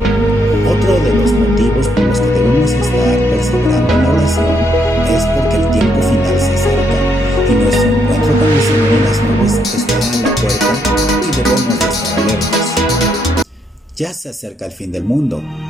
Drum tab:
HH |----------------|----------------|----------------|----------------|
TB |----------------|----------------|----------------|----------------|
CG |----------------|----------------|----------------|----------------|

HH |----------------|x-oxx-oxx-oxx-ox|x-oxx-oxx-oxx-ox|
TB |----------------|xx-xxx-xxx-xxx-x|xx-xxx-xxx-xxx-x|
CG |----------------|-----o----o----o|-----o----o----o|